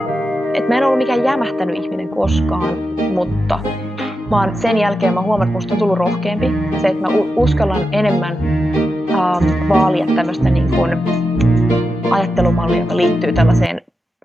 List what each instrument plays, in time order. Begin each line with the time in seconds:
Already playing: harp A#4
0.07 bassoon D#3, harp D#3, clarinet G4, flute F5
0.25 harp D#4
0.43 harp A#4, flute D#5
0.63 harp G4
0.81 harp A#4
0.99 harp G3
1.17 harp D#3
1.35 harp D#4
1.54 harp A#4
1.73 harp G4
1.92 harp A#4
2.10 harp G3
2.27 double bass section D#2, cello section D#2, harp D#3
2.45 harp G3
2.62 viola section A#3, harp D#4, violin section G4 D#5
2.80 harp A#4
2.98 viola section A#3, harp G4, violin section G4 D#5
3.15 harp A#4
3.31 double bass section G#1, harp G#2, cello section G#2
3.46 harp D#3
3.64 harp G#3, viola section C4, violin section G#4 D#5
3.81 harp D#4
3.99 viola section C4, violin section G#4 D#5, harp C5
4.16 harp D#4
4.32 double bass section A#1, cello section A#2, harp A#2
4.49 harp F3
4.66 harp G#3, viola section A#3, violin section G#4 D5
4.85 harp D4
5.02 viola section A#3, violin section G#4 D5, harp A#4
5.20 harp D4
5.36 double bass section A#1, cello section A#2, harp A#2
5.53 harp F3
5.70 harp G#3, viola section A#3, violin section G#4 D5
5.88 harp D4
6.05 viola section A#3, violin section G#4 D5, harp A#4
6.23 harp D4
6.38 double bass section D#2, cello section D#3, harp D#3
6.56 harp G3
6.73 viola section A#3, harp D#4, violin section G4 D#5
6.91 harp A#4
7.08 viola section A#3, harp G4, violin section G4 D#5
7.25 harp A#4
7.41 double bass section D2, harp D3, cello section D3
7.58 harp D4
7.74 harp G#3, viola section A#3, violin section G#4 F5
7.92 harp F4
8.09 viola section A#3, violin section G#4 F5, harp A#4
8.25 harp F4
8.41 double bass section D#2, harp D#3, cello section D#3
8.57 harp G3
8.74 viola section A#3, harp D#4, violin section G4 D#5
8.92 harp A#4
9.08 viola section A#3, violin section G4 D#5, harp G4
9.26 harp A#4
9.41 double bass section D#2, cello section D#3, harp D#3
9.57 harp G3
9.73 viola section A#3, harp D#4, violin section G4 D#5
9.91 harp A#4
10.08 viola section A#3, violin section G4 D#5, harp G4
10.25 harp A#4
10.39 double bass section C2, cello section C3, harp C3
10.56 harp C4
10.72 harp F3, viola section A3, violin section F4 D#5
10.90 harp D#4
11.05 viola section A3, violin section F4 D#5, harp A4
11.23 harp D#4
11.38 double bass section A#1, cello section A#2, harp A#2
11.54 harp A#3
11.70 harp F3, viola section A#3, violin section F4 D5
11.88 harp D4
12.04 viola section A#3, violin section F4 D5, harp A#4
12.21 harp D4
12.36 double bass section A#1, harp A#2, cello section A#2
12.52 harp A#3
12.69 harp F3, viola section A3, violin section F4 D#5
12.86 harp D#4
13.02 viola section A3, violin section F4 D#5, harp A4
13.19 harp D#4
13.35 double bass section A#1, harp A#2, cello section A#2
13.51 harp A#3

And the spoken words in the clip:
että mä en ollut mikään jämähtänyt ihminen koskaan, mutta– mä oon, sen jälkeen mä huomannut, että musta on tullut rohkeampi. Se, että mä uskallan enemmän ähm, vaalia tämmöistä niin kuin ajattelumallia, joka liittyy tällaiseen